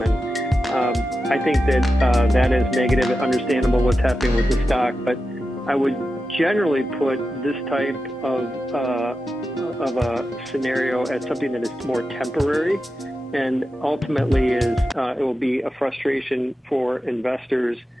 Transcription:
Already playing: synth texture D#4 D6, ambient pad F4 G4
0.04 analog synth bass F1, ambient pad G3 A#4, synth keys C4 F4 A#4, nylon-string guitar F4, bansuri F5, kick, cabasa
0.08 synth keys D5
0.22 nylon-string guitar F4, cajon slap
0.35 closed hi-hat, cabasa, claves
0.52 analog synth bass F1, cajon bass, kick, cabasa
0.65 nylon-string guitar F4, clap, cabasa
0.81 nylon-string guitar C5
0.95 kick, closed hi-hat, cabasa
1.10 synth keys C4 F4 A#4 F5, cabasa
1.24 nylon-string guitar F4, bansuri G5, cabasa
1.41 nylon-string guitar C5
1.54 analog synth bass C2, kick, closed hi-hat, cabasa, claves
1.69 synth keys C4 F4 A#4 D5, cabasa
1.84 clap, cabasa
2.00 claves
2.13 nylon-string guitar D4, bansuri F5, closed hi-hat, cabasa
2.30 nylon-string guitar G4, cajon slap, cabasa
2.41 synth keys C4 F4 A#4 D5, nylon-string guitar F4, kick, cabasa
2.60 nylon-string guitar F4, cajon slap
2.73 closed hi-hat, cabasa, claves
2.89 analog synth bass F1, cajon bass, cabasa
3.03 nylon-string guitar F4, clap, cabasa
3.19 nylon-string guitar C5
3.33 cajon slap, closed hi-hat, cabasa
3.48 synth keys C4 F4 A#4 F5, cabasa
3.62 analog synth bass F1, nylon-string guitar F4, cabasa
3.79 nylon-string guitar C5
3.92 analog synth bass C2, kick, closed hi-hat, cabasa
4.09 cabasa
4.21 analog synth bass F1, synth keys C4 F4 A#4 C5, clap, cabasa
4.38 claves
4.51 nylon-string guitar D4, closed hi-hat, cabasa
4.68 nylon-string guitar G4, cabasa
4.79 synth keys C4 F4 A#4, synth texture C4 C5, ambient pad F4 C5 G5, nylon-string guitar F4
4.83 synth keys D#5
4.98 nylon-string guitar F4
5.11 cabasa
5.28 cabasa
5.41 nylon-string guitar F4, cabasa
5.57 nylon-string guitar C5
5.71 cabasa
5.86 synth keys C4 F4 A#4 F5, cabasa
6.00 nylon-string guitar F4, cabasa
6.17 nylon-string guitar C5
6.30 cabasa
6.44 synth keys C4 F4 A#4, cabasa
6.48 synth keys D#5
6.60 cabasa
6.89 nylon-string guitar D#4, cabasa
7.05 nylon-string guitar G4, cabasa
7.17 synth keys C4 F4 A#4, nylon-string guitar F4, cabasa
7.21 synth keys D#5
7.35 nylon-string guitar F4
7.49 cabasa
7.65 cabasa
7.78 nylon-string guitar F4, cabasa
7.94 nylon-string guitar C5
8.08 cabasa
8.23 synth keys C4 F4 A#4 F5, cabasa
8.38 nylon-string guitar F4, cabasa
8.54 nylon-string guitar C5
8.68 cabasa
8.81 synth keys C4 F4 A#4 D#5, cabasa
8.98 cabasa
9.27 nylon-string guitar D#4, cabasa
9.43 nylon-string guitar G4, cabasa
9.54 synth keys C4 F4 A#4 D#5, nylon-string guitar F4, cabasa
9.73 nylon-string guitar F4, cajon slap
9.86 cabasa
10.02 cajon bass, cabasa
10.16 nylon-string guitar F4, cabasa
10.32 nylon-string guitar C5
10.46 cabasa
10.61 synth keys C4 F4 A#4 F5, cabasa
10.75 nylon-string guitar F4, cabasa
10.91 nylon-string guitar C5
11.05 cabasa
11.19 synth keys C4 F4 A#4, cabasa
11.23 synth keys D#5
11.35 cabasa
11.64 nylon-string guitar D#4, cabasa
11.80 nylon-string guitar G4, cajon slap, cabasa
11.92 synth keys C4 F4 A#4 D#5, nylon-string guitar F4, cabasa
12.10 nylon-string guitar F4
12.24 cabasa
12.40 cajon bass, cajon slap, cabasa
12.53 nylon-string guitar F4, cabasa
12.70 nylon-string guitar C5
12.84 cabasa
12.99 synth keys C4 F4 A#4 F5, cabasa
13.71 synth keys C4 F4 A#4 D5
14.02 high tom
14.18 mid tom
14.30 analog synth bass F1, ambient pad G#3 D#4, synth keys C4 F4 A#4 D#5, nylon-string guitar F4, bansuri F5, kick, cabasa
14.48 nylon-string guitar F4
14.61 cajon bass, closed hi-hat, cabasa
14.78 analog synth bass D#1, kick, cajon slap, cabasa

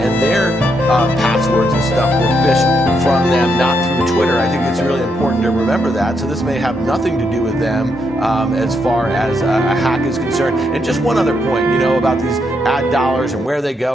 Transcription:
Already playing: grand piano A1 E4 C5, cello E3
0.03 grand piano A3, violin E5
0.22 grand piano C5
0.42 grand piano A4
0.61 grand piano C2, cello E3, violin D5
0.79 grand piano C5, violin C5
0.98 grand piano E4, violin D5
1.09 violin E5
1.17 grand piano A3, violin D5
1.35 cello E3, grand piano C5, violin C5
1.54 grand piano A4
1.72 grand piano C2, cello E3, violin E5
1.92 grand piano C5, violin F5
2.11 grand piano E4, violin G5
2.21 violin A5
2.29 grand piano C4, violin G5
2.48 grand piano C5
2.67 grand piano E4
2.86 grand piano F2, cello F3, violin F5
3.06 grand piano C5, violin G5
3.24 grand piano F4, violin A5
3.33 violin B5
3.42 grand piano C4, violin A5
3.61 grand piano C5
3.80 grand piano F4
3.99 grand piano F2, violin C6
4.10 violin B5
4.19 grand piano C5, violin A5
4.39 grand piano D#4, violin G5
4.59 grand piano C4, violin F5
4.78 grand piano C5, violin D#5
4.89 violin D5
4.99 grand piano D#4, violin C5
5.18 grand piano E2, cello A3, violin F5
5.39 grand piano A4
5.59 grand piano E4, violin E5
5.78 grand piano C4
5.99 grand piano E2, cello G#3
6.20 grand piano E4 G#4
6.38 grand piano A1, cello C4, violin C5
6.57 grand piano C4, cello D4
6.76 grand piano E2, cello E4
6.86 cello F4
6.94 cello E4, grand piano E4
7.15 grand piano A1, violin C5
7.35 grand piano C4
7.52 grand piano C2, cello D4
7.70 cello C4, grand piano C4
7.90 grand piano C3, cello D4, violin B4
8.00 cello E4
8.09 cello D4, grand piano E4
8.27 grand piano C2, cello C4, violin A4
8.47 grand piano C4
8.66 grand piano C2, cello E4, violin C5
8.85 grand piano C4, cello F4
9.02 grand piano G2, cello G4
9.14 cello A4
9.22 cello G4, grand piano G4
9.41 grand piano C2, cello E4, violin D5
9.58 grand piano C4, cello F4
9.77 grand piano E2, cello E4, violin C5
9.96 grand piano C4, cello D4
10.13 grand piano E3, cello E4, violin A4
10.24 cello G4
10.33 cello F4, grand piano G4
10.52 grand piano E2, cello E4, violin G4
10.70 grand piano C4
10.89 grand piano D2, cello D4, violin B4
11.08 grand piano B3, cello E4
11.26 grand piano D3, cello F4, violin B4
11.38 cello G4
11.46 cello F4, grand piano B4
11.66 grand piano D2
11.83 grand piano B3
12.02 grand piano E2, cello E4, violin G#4
12.20 grand piano B3, cello G#4
12.40 grand piano B2, violin G#4, cello B4
12.50 cello C5
12.59 grand piano G#4, cello B4
12.78 grand piano E2
12.96 grand piano B3, cello F4
13.16 grand piano F2, cello D4, violin A4
13.36 cello E4, grand piano A4 C5

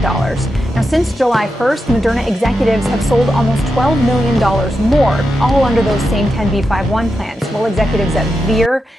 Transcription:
0.00 fingered electric bass F1, distorted electric guitar F2 F3
0.16 fingered electric bass C1, distorted electric guitar C2, open hi-hat
0.35 fingered electric bass C1, distorted electric guitar C2
0.55 kick, open hi-hat
0.74 fingered electric bass C1, distorted electric guitar C2
0.93 open hi-hat
1.32 snare, open hi-hat
1.70 open hi-hat
1.88 fingered electric bass C1, distorted electric guitar C2
2.08 open hi-hat
2.46 fingered electric bass G1, distorted electric guitar G2 G3, kick, open hi-hat
2.83 snare, open hi-hat
3.02 fingered electric bass C#1, distorted electric guitar C#2 C#3, kick
3.21 open hi-hat
3.58 fingered electric bass C1, distorted electric guitar C2 C3, kick, open hi-hat
3.97 open hi-hat
4.35 fingered electric bass C1, distorted electric guitar C2, snare, open hi-hat
4.54 fingered electric bass C1, distorted electric guitar C2
4.73 open hi-hat
4.92 fingered electric bass C#1, distorted electric guitar C#2 C#3, kick
5.11 open hi-hat
5.49 fingered electric bass C1, distorted electric guitar C2 C3, kick, open hi-hat
5.86 fingered electric bass C#1, distorted electric guitar C#2 C#3, snare, open hi-hat
6.06 fingered electric bass F1, distorted electric guitar F2 F3, kick
6.25 fingered electric bass C1, distorted electric guitar C2, open hi-hat
6.44 fingered electric bass C1, distorted electric guitar C2
6.63 kick, open hi-hat
6.83 fingered electric bass C1, distorted electric guitar C2
7.01 open hi-hat
7.39 snare, open hi-hat
7.77 fingered electric bass D#1, distorted electric guitar D#2 D#3, kick, open hi-hat
8.15 open hi-hat
8.53 open hi-hat

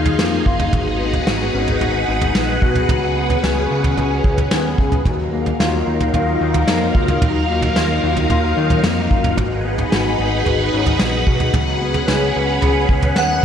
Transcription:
Already playing: analog synth bass D#2, string machine F#3 D#4 G#4 F5, clean electric guitar F#3 A#3 D#4 F4
0.06 floor tom
0.19 analog synth bass F2, clean electric guitar A#3, snare
0.46 analog synth bass F#1, clean electric guitar F4, kick
0.59 floor tom
0.72 analog synth bass G#1, clean electric guitar F#3, string machine B4 F#5, kick, floor tom
1.00 clean electric guitar B3
1.13 floor tom
1.27 analog synth bass G#1, clean electric guitar F#4, snare
1.54 analog synth bass G#1, clean electric guitar C#4
1.68 clean electric guitar D#4, floor tom
1.81 analog synth bass G#1, clean electric guitar F#4, floor tom
2.08 analog synth bass G#1, clean electric guitar D#4
2.21 floor tom
2.35 analog synth bass A#1, clean electric guitar B3, snare
2.62 analog synth bass B1, clean electric guitar F#4, kick
2.75 floor tom
2.89 analog synth bass C#2, clean electric guitar F#3, string machine C#4, floor tom
3.16 clean electric guitar B3
3.30 floor tom
3.43 analog synth bass C#2, clean electric guitar G#4, snare
3.70 analog synth bass C#2, clean electric guitar B3
3.83 clean electric guitar C#4, floor tom
3.97 analog synth bass C#2, clean electric guitar G#4, floor tom
4.24 analog synth bass C#2, clean electric guitar C#4, kick
4.38 floor tom
4.51 analog synth bass D#2, clean electric guitar B3, snare
4.78 analog synth bass C#2, clean electric guitar G#4, kick
4.92 floor tom
5.05 analog synth bass D#2, clean electric guitar F#3, string machine F#3 D#4 A#4 F5, kick, floor tom
5.32 clean electric guitar A#3
5.46 floor tom
5.60 analog synth bass D#2, clean electric guitar F4, snare
5.86 analog synth bass D#2, clean electric guitar D#4
6.00 floor tom
6.13 analog synth bass D#2, clean electric guitar F4, floor tom
6.40 analog synth bass D#2, clean electric guitar D#4
6.54 floor tom
6.67 analog synth bass F2, clean electric guitar A#3, snare
6.94 analog synth bass C#2, clean electric guitar F4, kick
7.08 floor tom
7.21 analog synth bass D#2, clean electric guitar F#3, floor tom
7.49 clean electric guitar A#3
7.62 floor tom
7.76 analog synth bass D#2, clean electric guitar F4, snare
8.03 analog synth bass D#2, clean electric guitar D#4
8.17 floor tom
8.29 analog synth bass D#2, clean electric guitar F4, floor tom
8.56 analog synth bass D#2, clean electric guitar D#4
8.70 floor tom
8.83 analog synth bass F2, clean electric guitar A#3, snare
9.11 analog synth bass F#1, clean electric guitar F4, kick
9.24 floor tom
9.37 analog synth bass G#1, clean electric guitar F#3, string machine D#4 G#4 B4 F#5, kick, floor tom
9.64 clean electric guitar B3
9.78 floor tom
9.92 analog synth bass G#1, clean electric guitar F#4, snare
10.18 analog synth bass G#1, clean electric guitar D#4
10.45 analog synth bass G#1, clean electric guitar F#4, floor tom
10.72 analog synth bass G#1, clean electric guitar C#4
10.86 clean electric guitar D#4, floor tom
10.99 analog synth bass A#1, clean electric guitar B3, snare
11.27 analog synth bass B1, clean electric guitar F#4, kick
11.40 floor tom
11.54 analog synth bass C#2, clean electric guitar F#3, string machine C#4 G#4 B4, floor tom
11.81 clean electric guitar B3
11.94 floor tom
12.08 analog synth bass C#2, clean electric guitar G#4, snare
12.35 analog synth bass C#2, clean electric guitar C#4
12.62 analog synth bass C#2, clean electric guitar G#4, floor tom
12.89 analog synth bass C#2, clean electric guitar C#4, kick
13.02 floor tom
13.16 analog synth bass D#2, clean electric guitar B3, synth bell F#5, snare

